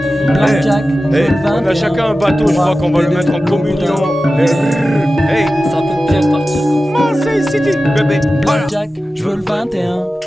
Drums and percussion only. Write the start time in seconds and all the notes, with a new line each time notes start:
0.05 kendang slap
1.04 kendang slap
1.30 kendang high, kendang low
2.30 kendang low
2.55 kendang slap
2.79 kendang low
3.04 kendang slap
3.28 kendang high
3.54 kendang slap
4.96 kendang slap
5.19 kendang low
5.66 kendang high
6.11 kendang low
6.34 kendang slap
6.55 kendang high, kendang low
6.77 kendang slap
7.00 kendang high
7.21 kendang slap
7.64 kendang slap
8.07 kendang slap
8.28 kendang low
8.50 kendang slap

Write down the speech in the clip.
Eh, Blackjack, eh, On a 21 chacun un bateau, je crois qu'on va le mettre en communion. Eh, Hey, Ça peut bien partir comme ça. City, bébé. Voilà. Blackjack, je veux le 21